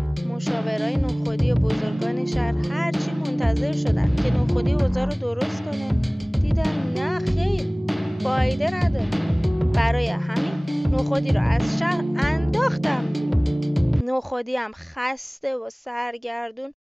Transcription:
Already playing: tine electric piano D3
0.17 tine electric piano F3, closed hi-hat
0.46 snare, closed hi-hat
0.78 tine electric piano D4, open hi-hat
0.95 upright bass A1, kick
1.09 tine electric piano D3, closed hi-hat
1.25 muted upright bass stroke, closed hi-hat
1.39 upright bass B1, tine electric piano F3, kick, closed hi-hat
1.56 kick
1.70 tine electric piano A3, snare, closed hi-hat
2.01 tine electric piano F4, closed hi-hat
2.32 upright bass C#2, tine electric piano D3, closed hi-hat
2.63 tine electric piano F3, closed hi-hat
2.94 snare, closed hi-hat
3.25 tine electric piano D4, closed hi-hat
3.43 upright bass C#2, kick
3.56 tine electric piano D3, closed hi-hat
3.73 closed hi-hat
3.86 upright bass B1, tine electric piano F3, kick, closed hi-hat
4.04 kick, snare
4.17 upright bass B1, tine electric piano A3, snare, closed hi-hat
4.35 kick
4.49 upright bass C#2, tine electric piano F4, kick, closed hi-hat
4.66 kick
4.79 upright bass F#1, tine electric piano F#2, kick, closed hi-hat
5.10 tine electric piano A2, closed hi-hat
5.41 snare, closed hi-hat
5.72 tine electric piano G#3, open hi-hat
5.90 upright bass E1, kick
6.03 tine electric piano F#2, closed hi-hat
6.20 muted upright bass stroke, closed hi-hat
6.34 upright bass F#1, tine electric piano A2, kick, closed hi-hat
6.51 kick
6.64 tine electric piano E3, snare, closed hi-hat
6.95 tine electric piano F#4, closed hi-hat
7.27 upright bass F#1, tine electric piano F#2, closed hi-hat
7.58 tine electric piano A2, closed hi-hat
7.89 snare, closed hi-hat
8.20 tine electric piano G#3, open hi-hat
8.37 upright bass A1, kick
8.51 tine electric piano F#2, closed hi-hat
8.68 closed hi-hat
8.81 upright bass F#1, tine electric piano A2, kick, closed hi-hat
8.99 snare
9.12 tine electric piano E3, snare, closed hi-hat
9.30 kick
9.44 tine electric piano F#4, kick, closed hi-hat
9.61 upright bass G#1, kick
9.74 upright bass C#2, tine electric piano D3, kick, closed hi-hat
10.06 tine electric piano F3, closed hi-hat
10.36 snare, closed hi-hat
10.68 tine electric piano D4, open hi-hat
10.85 upright bass A1, kick
10.99 tine electric piano D3, closed hi-hat
11.15 muted upright bass stroke, closed hi-hat
11.29 upright bass B1, tine electric piano F3, kick, closed hi-hat
11.46 kick
11.60 tine electric piano A3, snare, closed hi-hat
11.91 tine electric piano F4, closed hi-hat
12.22 upright bass C#2, tine electric piano D3, closed hi-hat
12.53 tine electric piano F3, closed hi-hat
12.83 snare, closed hi-hat
13.15 tine electric piano D4, closed hi-hat
13.32 upright bass C#2, kick
13.46 tine electric piano D3, closed hi-hat
13.63 closed hi-hat
13.76 upright bass B1, tine electric piano F3, kick, closed hi-hat
13.93 kick, snare

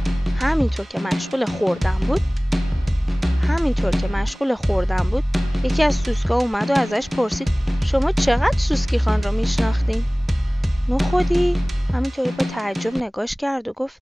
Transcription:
Already playing: sub bass F1
0.05 snare, ride
0.26 snare
0.41 sub bass F1, ride
0.61 kick
0.76 ride
0.97 snare
1.11 snare, ride
1.31 ride
1.47 snare, ride
1.67 snare
1.81 sub bass F1, kick, ride
2.02 snare
2.16 kick, ride
2.37 ride
2.52 snare, ride
2.72 kick
2.87 kick, ride
3.08 snare
3.22 sub bass C2, snare, ride
3.43 snare
3.58 sub bass F1, ride
3.78 snare
3.93 snare, ride
4.14 sub bass F1
4.28 ride
4.63 sub bass F1, kick, ride
4.98 kick, ride
5.34 snare, ride
5.55 snare
5.70 snare, ride
5.90 snare
6.05 sub bass F1, ride
6.25 kick
6.40 ride
6.61 snare
6.75 snare, ride
6.95 ride
7.11 snare, ride
7.32 snare
7.46 sub bass F1, kick, ride
7.67 snare
7.82 kick, ride
8.02 ride
8.17 snare, ride
8.37 kick
8.52 kick, ride
8.73 snare
8.88 sub bass C2, ride
9.08 snare
9.23 sub bass F1, ride
9.43 snare
9.58 sub bass A#1, snare, ride
9.93 sub bass F1, ride
10.29 sub bass F1, kick, ride
10.64 kick, ride
10.99 snare, ride
11.20 snare
11.35 snare, ride
11.55 snare
11.69 sub bass F1, ride
11.89 kick
12.05 ride
12.25 snare
12.40 snare, ride
12.59 ride
12.75 snare, ride
12.95 snare

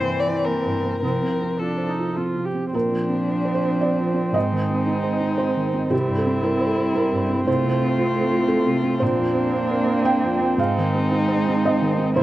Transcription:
Already playing: felt piano C2 G2 A#3 E4, cello E3, viola C4, violin C5
0.10 felt piano C5
0.20 violin D5
0.28 felt piano E4
0.45 felt piano A#3, violin A#4
0.65 felt piano G2
0.83 felt piano A#3
1.01 felt piano C2, cello F3, viola C4, violin A#4
1.22 felt piano C3
1.42 felt piano C4
1.59 viola D4, felt piano F4, violin A4
1.78 felt piano C5
1.89 viola D#4
1.98 felt piano F4
2.16 felt piano C4, viola F4
2.35 felt piano C3
2.45 viola G4
2.55 felt piano C4
2.73 felt piano A#2 A#4, cello F3, viola C4, violin D4
2.90 felt piano F3
3.09 felt piano C4
3.27 felt piano D4
3.45 felt piano C5
3.55 felt piano C5
3.63 felt piano D4
3.81 felt piano C4 D5
3.99 felt piano F3
4.14 felt piano C4
4.33 felt piano G#2 D#5, cello G#3, violin D#4
4.52 felt piano D#3
4.70 felt piano C4
4.87 felt piano D#4
5.03 felt piano C5
5.20 felt piano D#4
5.38 felt piano C4 C5
5.56 felt piano D#3
5.74 felt piano C4
5.90 felt piano C2 G4, cello G3, viola C4, violin E4
6.08 felt piano G2
6.17 felt piano A4
6.27 felt piano C4
6.43 felt piano E4 A#4
6.61 felt piano C5
6.67 felt piano A4
6.77 felt piano E4
6.94 felt piano C4 A#4
7.12 felt piano G2
7.29 felt piano C4
7.47 felt piano C2 C5, cello A3, violin F4
7.64 felt piano C3
7.81 felt piano C4
7.98 felt piano F4
8.16 felt piano A4
8.31 felt piano F4
8.48 felt piano C4 A4
8.66 felt piano C3
8.84 felt piano C4
9.00 felt piano A#1 C5, cello A#3, viola C4, violin D4
9.19 felt piano F2
9.35 felt piano C4
9.53 felt piano D4
9.69 felt piano A#4
9.87 felt piano D4
10.04 felt piano C4 G5
10.23 felt piano F2
10.42 felt piano C4
10.58 felt piano G#2 F5, cello G#3, violin D#4
10.78 felt piano D#3
10.95 felt piano C4
11.11 felt piano D#4
11.28 felt piano C5
11.48 felt piano D#4
11.65 felt piano C4 D#5
11.81 felt piano D#3
11.98 felt piano C4
12.16 felt piano C2 C5, cello G3, viola A#3, violin E4

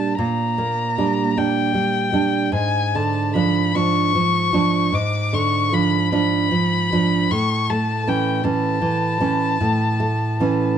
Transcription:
Already playing: nylon-string guitar A#2 G3 D4, violin A5
0.18 nylon-string guitar A#2, violin A#5
0.58 nylon-string guitar A#3
0.98 nylon-string guitar G3 D4
1.37 nylon-string guitar G3 D4, violin G5
1.74 nylon-string guitar G3
2.13 nylon-string guitar G3 D4
2.52 nylon-string guitar G#2, violin G#5
2.95 nylon-string guitar D3, violin A5
3.35 nylon-string guitar F3 D4, violin B5
3.75 nylon-string guitar F3 D4, violin C#6
4.15 nylon-string guitar F3
4.53 nylon-string guitar F3 D4
4.92 nylon-string guitar G#2, violin D6
5.33 nylon-string guitar D3, violin C#6
5.72 nylon-string guitar F3 D4, violin B5
6.12 nylon-string guitar F3 D4, violin B5
6.51 nylon-string guitar F3
6.92 nylon-string guitar F3 D4
7.31 nylon-string guitar A2, violin C#6
7.70 nylon-string guitar A3, violin A5
8.07 nylon-string guitar E3 C#4, violin G5
8.44 nylon-string guitar E3 C#4, violin A5
8.82 nylon-string guitar E3
9.20 nylon-string guitar E3 C#4
9.61 nylon-string guitar A2
10.00 nylon-string guitar A3
10.40 nylon-string guitar E3 C#4

